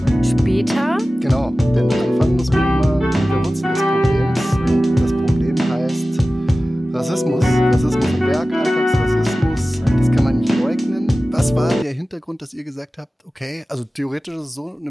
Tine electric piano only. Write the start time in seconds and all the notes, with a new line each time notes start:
0.02 F#3 A3
0.07 B3 D4
0.12 E4
1.61 A4 D5
1.77 F#4 B4
1.90 E4 A4
2.08 B3 F#4
2.48 E3 G3
2.52 C4 E4
2.57 G4
4.60 E3 G3
4.65 B3 E4
4.70 G4
6.98 B4 E5
7.13 F#4 B4
7.29 D4 G4
7.38 F#3 A3
7.43 B3 D4
7.48 F#4
9.82 F#3 A3
9.87 B3 D4
9.91 E4
11.40 A4 D5
11.56 F#4 B4
11.69 E4 A4